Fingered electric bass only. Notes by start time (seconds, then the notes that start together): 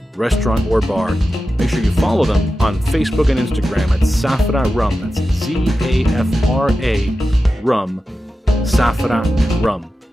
0.31 A#1
0.70 A#1
0.96 muted fingered electric bass stroke
1.09 F2
1.47 A#1
1.84 F2
2.25 A#1
2.35 D#2
2.74 A#1
3.12 A#1
3.50 A#1
3.75 C#2
4.14 A#2
4.39 A#1
4.78 A#1
5.05 muted fingered electric bass stroke
5.17 F2
5.57 A#1
5.92 F2
6.31 A#1
6.43 D#2
6.83 A#1
7.20 A#1
8.47 A#1
8.73 A#1
9.25 C#2
9.50 A#1